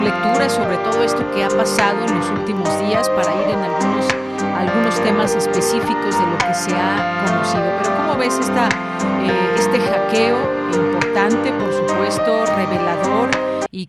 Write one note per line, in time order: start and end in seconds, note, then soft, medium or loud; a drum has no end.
0.00 4.62 G3 medium
0.00 2.32 F4 medium
0.06 2.34 D3 medium
0.06 0.33 F3 loud
0.06 2.34 A#3 medium
0.06 0.66 F5 loud
0.06 kick loud
0.34 0.56 G2 loud
0.34 0.62 A#3 loud
0.34 shaker medium
0.63 0.91 G4 loud
0.63 1.24 D5 loud
0.63 kick loud
0.92 1.14 G2 medium
0.92 1.19 A#3 medium
0.92 shaker medium
1.21 1.48 D4 medium
1.21 1.78 C5 loud
1.21 kick loud
1.50 1.72 G2 medium
1.50 1.77 G3 medium
1.50 shaker medium
1.78 2.06 F3 medium
1.78 2.19 A#4 medium
1.78 finger snap medium
1.78 kick loud
2.07 2.30 G2 loud
2.07 2.35 D4 medium
2.07 shaker medium
2.36 4.65 D#3 medium
2.36 2.63 G3 loud
2.36 4.65 C4 medium
2.36 4.65 G4 medium
2.36 kick loud
2.65 2.87 G2 loud
2.65 2.93 D#4 loud
2.65 shaker medium
2.94 3.40 C5 loud
2.94 3.21 D#5 loud
2.94 kick loud
3.23 3.45 G2 medium
3.23 3.50 D#4 medium
3.23 shaker medium
3.38 3.54 D5 loud
3.52 3.79 G4 medium
3.52 3.83 A#4 loud
3.52 kick loud
3.80 4.02 G2 medium
3.80 4.08 C4 medium
3.80 4.39 C5 loud
3.80 shaker medium
4.10 4.37 G3 medium
4.10 finger snap medium
4.10 kick loud
4.38 4.60 G2 loud
4.38 4.66 G4 medium
4.38 shaker medium
4.67 6.95 D3 medium
4.67 4.95 F3 loud
4.67 6.95 G3 medium
4.67 6.95 A#3 medium
4.67 11.55 F4 medium
4.67 5.26 D5 loud
4.67 kick loud
4.96 5.18 G2 loud
4.96 5.23 A#3 loud
4.96 shaker medium
5.25 5.52 G4 loud
5.25 5.84 A#4 loud
5.25 kick loud
5.54 5.75 G2 medium
5.54 5.81 A#3 medium
5.54 shaker medium
5.82 6.10 D4 medium
5.82 6.42 A#5 loud
5.82 kick loud
6.11 6.33 G2 medium
6.11 6.39 G3 medium
6.11 shaker medium
6.40 6.68 F3 medium
6.40 6.97 F5 loud
6.40 finger snap medium
6.40 kick loud
6.69 6.91 G2 loud
6.69 6.96 D4 medium
6.69 shaker medium
6.97 9.26 C3 medium
6.97 7.25 F3 loud
6.97 11.55 G3 medium
6.97 9.26 A3 medium
6.97 7.58 F5 loud
6.97 kick loud
7.27 7.48 G2 loud
7.27 7.54 A3 loud
7.27 shaker medium
7.55 7.83 G4 loud
7.55 8.15 D5 loud
7.55 kick loud
7.84 8.06 G2 medium
7.84 8.12 A3 medium
7.84 shaker medium
8.13 8.41 C4 medium
8.13 9.00 C5 loud
8.13 kick loud
8.42 8.64 G2 medium
8.42 8.69 G3 medium
8.42 shaker medium
8.71 8.98 F3 medium
8.71 finger snap medium
8.71 kick loud
9.00 9.21 G2 loud
9.00 9.27 C4 medium
9.00 shaker medium
9.28 11.57 D3 medium
9.28 9.56 F3 loud
9.28 11.57 A#3 medium
9.28 9.87 A#4 loud
9.28 kick loud
9.57 9.79 G2 loud
9.57 9.85 A#3 loud
9.57 shaker medium
9.85 10.13 G4 medium
9.85 10.44 D5 loud
9.85 kick loud
10.15 10.37 G2 medium
10.15 10.43 A#3 medium
10.15 shaker medium
10.42 10.71 D4 medium
10.42 10.73 C5 loud
10.42 kick loud
10.72 10.95 G2 medium
10.72 11.00 G3 medium
10.72 11.30 A#4 medium
10.72 shaker medium
11.01 11.29 A#3 loud
11.01 finger snap medium
11.01 kick loud
11.30 11.52 G2 loud
11.30 11.58 D4 medium
11.30 shaker medium
11.59 13.66 D#3 medium
11.59 13.66 G3 medium
11.59 11.87 G3 loud
11.59 13.66 C4 medium
11.59 13.66 G4 medium
11.59 12.19 C5 loud
11.59 kick loud
11.88 12.10 G2 loud
11.88 12.16 D#4 loud
11.88 shaker medium
12.17 12.77 D#5 loud
12.17 12.45 D#5 loud
12.17 kick loud
12.46 12.68 G2 medium
12.46 12.74 D#4 medium
12.46 shaker medium
12.75 13.03 G4 medium
12.75 13.05 D5 loud
12.75 kick loud
13.04 13.25 G2 medium
13.04 13.31 C4 medium
13.04 13.61 C5 loud
13.04 shaker medium
13.32 13.60 D#4 loud
13.32 finger snap medium
13.32 kick loud
13.61 13.66 G2 loud
13.61 13.66 G4 medium
13.61 shaker medium